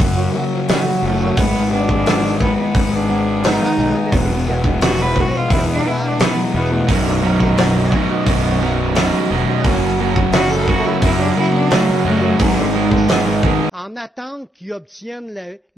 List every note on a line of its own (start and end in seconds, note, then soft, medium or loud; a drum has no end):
0.00 0.27 F#2 medium
0.00 0.33 F#2 loud
0.00 0.33 C#3 loud
0.00 0.19 F#3 medium
0.00 0.34 F#3 loud
0.00 0.18 A#3 medium
0.00 0.16 C#4 medium
0.00 0.15 F#4 medium
0.00 kick loud
0.00 open hi-hat medium
0.16 0.32 F#3 medium
0.16 0.34 A#3 medium
0.16 0.35 C#4 medium
0.16 0.36 F#4 medium
0.34 0.68 F#2 medium
0.34 0.68 C#3 medium
0.34 0.68 F#3 medium
0.34 1.03 A#3 medium
0.34 0.69 C#4 medium
0.34 0.70 F#4 medium
0.68 1.35 F#2 medium
0.68 1.35 C#3 medium
0.68 1.01 F#3 medium
0.68 1.04 C#4 loud
0.68 1.05 F#4 loud
0.68 snare loud
0.68 open hi-hat medium
1.02 1.30 F#1 medium
1.02 1.34 F#2 medium
1.02 1.35 C#3 medium
1.02 1.23 F#3 medium
1.02 1.40 A3 medium
1.02 1.21 C#4 medium
1.02 1.19 F#4 medium
1.20 1.37 F#3 medium
1.20 1.36 A#3 medium
1.20 1.36 C#4 medium
1.20 1.35 F#4 medium
1.36 2.48 G#1 medium
1.36 2.04 G#2 loud
1.36 2.05 D#3 loud
1.36 1.71 G#3 loud
1.36 1.71 B3 loud
1.36 1.72 B3 loud
1.36 1.74 G#4 loud
1.36 kick loud
1.36 open hi-hat medium
1.71 2.05 G#2 medium
1.71 2.06 D#3 medium
1.71 1.92 G#3 medium
1.71 1.90 B3 medium
1.71 2.39 D4 medium
1.71 1.88 G#4 medium
1.88 2.07 G#3 medium
1.88 2.07 B3 medium
1.88 2.09 G#4 medium
1.88 kick medium
2.06 2.57 G#2 medium
2.06 2.58 D#3 medium
2.06 2.26 G#3 loud
2.06 2.25 B3 medium
2.06 2.22 G#4 loud
2.06 snare loud
2.06 open hi-hat medium
2.23 2.39 G#3 medium
2.23 2.40 B3 medium
2.23 2.41 D#4 medium
2.23 2.43 G#4 medium
2.40 2.75 G#2 medium
2.40 2.75 D#3 medium
2.40 2.60 G#3 medium
2.40 2.59 B3 medium
2.40 2.57 B3 medium
2.40 2.93 D#4 medium
2.40 2.56 G#4 medium
2.40 kick medium
2.57 2.94 G#3 medium
2.57 2.96 B3 medium
2.57 2.93 B3 medium
2.57 2.90 G#4 medium
2.75 3.58 G#1 medium
2.75 3.08 G#2 loud
2.75 3.09 D#3 medium
2.75 3.09 G#3 loud
2.75 kick loud
2.75 open hi-hat medium
2.91 3.06 G#3 medium
2.91 3.08 B3 medium
2.91 3.47 D4 medium
2.91 3.10 G#4 medium
3.07 3.42 G#2 medium
3.07 3.42 D#3 medium
3.07 3.43 G#3 medium
3.07 3.44 B3 medium
3.07 3.44 G#4 medium
3.42 4.10 G#2 medium
3.42 4.10 D#3 medium
3.42 3.75 G#3 loud
3.42 3.78 B3 loud
3.42 3.78 D#4 loud
3.42 4.11 D#4 medium
3.42 3.79 G#4 loud
3.42 snare loud
3.42 open hi-hat soft
3.76 3.92 B1 medium
3.76 4.10 G#2 medium
3.76 4.10 D#3 medium
3.76 3.96 G#3 medium
3.76 3.96 B3 medium
3.76 3.94 D#4 medium
3.76 3.93 G#4 medium
3.94 4.12 G#3 medium
3.94 4.13 B3 medium
3.94 4.11 D#4 medium
3.94 4.10 G#4 medium
4.11 5.23 E1 loud
4.11 4.79 E2 medium
4.11 4.80 B2 loud
4.11 4.45 E3 medium
4.11 4.46 G#3 medium
4.11 4.48 B3 loud
4.11 4.48 E4 loud
4.11 kick loud
4.11 open hi-hat medium
4.46 4.80 E2 medium
4.46 4.81 B2 medium
4.46 4.66 E3 medium
4.46 4.64 G#3 medium
4.46 4.64 B3 medium
4.46 4.62 E4 medium
4.63 4.81 E3 medium
4.63 4.81 G#3 medium
4.63 4.83 B3 medium
4.63 4.83 E4 medium
4.63 kick medium
4.80 5.33 E2 medium
4.80 5.33 B2 loud
4.80 5.00 E3 medium
4.80 4.99 G#3 loud
4.80 4.99 B3 loud
4.80 4.97 E4 loud
4.80 5.03 F#4 medium
4.80 snare loud
4.80 open hi-hat medium
4.98 5.13 E3 medium
4.98 5.15 G#3 medium
4.98 5.16 B3 medium
4.98 5.17 E4 medium
4.98 5.22 B4 medium
5.14 5.48 E2 medium
5.14 5.48 B2 medium
5.14 5.33 E3 medium
5.14 5.32 G#3 medium
5.14 5.31 B3 medium
5.14 5.30 E4 medium
5.14 kick medium
5.20 5.39 F#4 medium
5.31 5.68 E3 medium
5.31 5.68 G#3 medium
5.31 5.67 B3 medium
5.31 5.65 E4 medium
5.37 5.54 F4 medium
5.49 5.82 E2 loud
5.49 5.78 E2 medium
5.49 5.83 B2 medium
5.49 5.83 E3 loud
5.49 5.67 E4 medium
5.49 kick loud
5.49 open hi-hat medium
5.66 5.83 E3 medium
5.66 5.84 G#3 medium
5.66 5.85 B3 medium
5.66 5.89 D4 medium
5.66 5.87 E4 medium
5.83 6.17 E2 medium
5.83 6.17 B2 medium
5.83 6.19 E3 medium
5.83 6.20 G#3 medium
5.83 6.20 B3 medium
5.83 6.02 E4 medium
5.88 6.21 E4 medium
6.05 6.22 D4 medium
6.19 6.86 E2 medium
6.19 6.86 B2 medium
6.19 6.52 E3 loud
6.19 6.53 G#3 loud
6.19 6.39 B3 medium
6.19 6.55 B3 medium
6.19 6.56 E4 loud
6.19 snare loud
6.19 open hi-hat medium
6.37 6.56 F#3 medium
6.53 6.86 E2 medium
6.53 6.82 E2 medium
6.53 6.86 B2 medium
6.53 6.73 E3 medium
6.53 6.72 G#3 medium
6.53 6.73 B3 medium
6.53 6.71 B3 medium
6.57 6.69 E4 medium
6.70 6.88 E3 medium
6.70 6.87 G#3 medium
6.70 6.89 A3 medium
6.70 6.87 B3 medium
6.70 6.86 E4 medium
6.87 7.99 B0 medium
6.87 7.21 B1 loud
6.87 7.20 F#2 medium
6.87 6.89 B2 medium
6.87 7.22 B2 medium
6.87 7.04 F#3 medium
6.87 7.24 F#3 loud
6.87 7.24 D#4 loud
6.87 kick loud
6.87 open hi-hat medium
7.06 7.21 D3 medium
7.21 7.55 B1 medium
7.21 7.56 F#2 medium
7.21 7.42 B2 medium
7.21 7.89 F#3 loud
7.21 7.41 F#3 medium
7.21 7.38 D#4 medium
7.39 7.56 B2 medium
7.39 7.58 F#3 medium
7.39 7.58 D#4 medium
7.39 kick medium
7.56 7.90 B1 medium
7.56 7.90 F#2 loud
7.56 7.58 B2 medium
7.56 7.77 B2 medium
7.56 7.76 F#3 medium
7.56 7.73 D#4 loud
7.56 snare loud
7.56 open hi-hat medium
7.74 7.91 B2 medium
7.74 7.93 F#3 medium
7.74 7.93 D#4 medium
7.91 8.26 B1 medium
7.91 8.43 F#2 medium
7.91 8.10 B2 medium
7.91 8.09 F#3 medium
7.91 8.07 D#4 medium
7.91 kick medium
8.08 8.45 B2 medium
8.08 8.43 F#3 medium
8.08 8.41 D#4 medium
8.26 9.10 B0 medium
8.26 8.61 B1 loud
8.26 8.61 F#2 loud
8.26 8.62 B2 loud
8.26 kick loud
8.26 open hi-hat medium
8.43 8.60 B2 medium
8.43 8.61 F#3 medium
8.43 8.62 D#4 medium
8.60 8.94 B1 medium
8.60 8.95 F#2 medium
8.60 8.95 B2 medium
8.60 8.96 F#3 medium
8.60 8.97 D#4 medium
8.95 9.30 B1 loud
8.95 9.28 F#2 medium
8.95 8.97 B2 loud
8.95 9.30 B2 loud
8.95 9.30 F#3 loud
8.95 9.31 D#4 loud
8.95 snare loud
8.95 open hi-hat medium
9.30 9.44 E1 medium
9.30 9.63 B1 medium
9.30 9.62 F#2 medium
9.30 9.49 B2 medium
9.30 9.47 F#3 medium
9.30 9.45 D#4 medium
9.47 9.64 B2 medium
9.47 9.63 F#3 medium
9.47 9.62 D#4 medium
9.63 10.75 F#1 loud
9.63 10.31 F#2 medium
9.63 10.32 C#3 loud
9.63 9.97 F#3 loud
9.63 9.98 A#3 loud
9.63 10.00 C#4 loud
9.63 10.01 F#4 loud
9.63 kick loud
9.63 open hi-hat medium
9.98 10.31 F#2 medium
9.98 10.32 C#3 medium
9.98 10.18 F#3 medium
9.98 10.16 A#3 medium
9.98 10.16 C#4 medium
9.98 10.14 F#4 medium
10.15 10.33 F#3 medium
10.15 10.33 A#3 medium
10.15 10.34 C#4 medium
10.15 10.35 F#4 medium
10.15 kick medium
10.32 10.84 F#2 loud
10.32 10.85 C#3 medium
10.32 10.52 F#3 loud
10.32 10.51 A#3 loud
10.32 10.49 C#4 loud
10.32 10.52 F#4 medium
10.32 10.49 F#4 loud
10.32 snare loud
10.32 open hi-hat medium
10.50 10.66 F#3 medium
10.50 10.67 A#3 medium
10.50 10.68 C#4 medium
10.50 10.70 F#4 medium
10.50 10.69 A4 medium
10.67 11.00 F#2 medium
10.67 11.01 C#3 medium
10.67 10.86 F#3 medium
10.67 10.85 A#3 medium
10.67 10.84 C#4 medium
10.67 10.87 F#4 medium
10.67 10.83 F#4 medium
10.67 kick medium
10.84 11.20 F#3 medium
10.84 11.19 A#3 medium
10.84 11.18 C#4 medium
10.84 11.01 E4 medium
10.84 11.17 F#4 medium
11.01 11.35 F#2 loud
11.01 11.30 F#2 loud
11.01 11.36 C#3 loud
11.01 11.37 F#3 loud
11.01 11.19 E4 medium
11.01 kick loud
11.01 open hi-hat medium
11.18 11.34 F#3 medium
11.18 11.35 A#3 medium
11.18 11.36 C#4 medium
11.18 11.35 D4 medium
11.18 11.38 F#4 medium
11.36 11.69 F#2 medium
11.36 11.69 C#3 medium
11.36 11.70 F#3 medium
11.36 11.71 A#3 medium
11.36 11.72 C#4 medium
11.36 11.53 E4 medium
11.36 11.72 F#4 medium
11.55 11.73 D4 medium
11.70 12.37 F#2 medium
11.70 12.38 C#3 loud
11.70 12.03 F#3 loud
11.70 11.91 A3 medium
11.70 12.05 A#3 loud
11.70 12.06 C#4 loud
11.70 12.07 F#4 loud
11.70 snare loud
11.70 open hi-hat medium
11.89 12.05 F#3 medium
12.04 12.33 F#2 loud
12.04 12.37 F#2 medium
12.04 12.38 C#3 medium
12.04 12.23 F#3 medium
12.04 12.22 A3 medium
12.04 12.22 A#3 medium
12.04 12.21 C#4 medium
12.04 12.19 F#4 medium
12.21 12.38 F#3 medium
12.21 12.39 A3 medium
12.21 12.38 A#3 medium
12.21 12.37 C#4 medium
12.21 12.37 F#4 medium
12.38 13.50 G#1 loud
12.38 13.06 G#2 medium
12.38 13.06 D#3 loud
12.38 12.56 F#3 medium
12.38 12.72 G#3 medium
12.38 12.74 B3 medium
12.38 12.74 D#4 medium
12.38 12.76 G#4 loud
12.38 kick loud
12.38 open hi-hat medium
12.58 12.73 D3 medium
12.73 13.08 G#2 medium
12.73 13.08 D#3 medium
12.73 12.93 G#3 medium
12.73 13.42 G#3 loud
12.73 12.92 B3 medium
12.73 12.90 D#4 medium
12.73 12.89 G#4 medium
12.90 13.08 G#3 medium
12.90 13.09 B3 medium
12.90 13.08 D#4 medium
12.90 13.10 G#4 medium
12.90 kick medium
13.07 13.59 G#2 medium
13.07 13.60 D#3 loud
13.07 13.27 G#3 medium
13.07 13.27 B3 loud
13.07 13.25 D#4 loud
13.07 13.24 G#4 loud
13.07 snare loud
13.07 open hi-hat medium
13.24 13.42 G#3 medium
13.24 13.43 B3 medium
13.24 13.43 D#4 medium
13.24 13.45 G#4 medium
13.42 13.70 G#2 medium
13.42 13.70 D#3 medium
13.42 13.62 G#3 medium
13.42 13.61 B3 medium
13.42 13.60 D#4 medium
13.42 13.58 G#4 medium
13.42 kick medium
13.59 13.70 G#3 medium
13.59 13.70 B3 medium
13.59 13.70 D#4 medium
13.59 13.70 G#4 medium